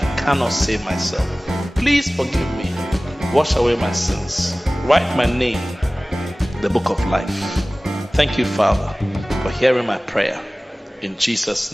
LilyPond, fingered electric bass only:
\new Staff \with { instrumentName = "Fingered electric bass" } { \clef bass \time 4/4 \key f \major \tempo 4 = 104 f,,8 f,8 f,,8 f,8 f,,8 f,8 f,,8 f,8 | f,,8 f,8 f,,8 f,8 f,,8 f,8 f,,8 f,8 | f,,8 f,8 f,,8 f,8 f,,8 f,8 f,,8 f,8 | g,,8 g,8 g,,8 g,8 g,,8 g,8 g,,8 g,8 |
f,,8 r2. r8 | }